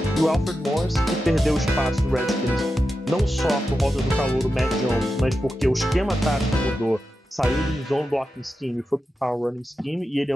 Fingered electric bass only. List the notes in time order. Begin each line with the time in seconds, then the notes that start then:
0.04 G1
0.35 A1
0.77 A1
1.26 G1
1.38 A#1
1.56 B1
1.68 C2
1.98 C2
2.28 muted fingered electric bass stroke
2.47 B1
2.77 C2
3.20 C2
3.68 B1
3.80 G1
3.98 G#1
4.10 A1
4.41 A1
4.71 muted fingered electric bass stroke
4.90 G1
5.20 A1
5.62 A1
6.10 G1
6.22 A#1
6.40 B1
6.53 C2
7.43 C2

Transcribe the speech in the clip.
E o Alfred Morris, que perdeu o espaço do Redskins não só por causa do calor o Matt Jones, mas porque o esquema tático mudou. Saiu de um zone blocking scheme e foi para power running scheme, e ele é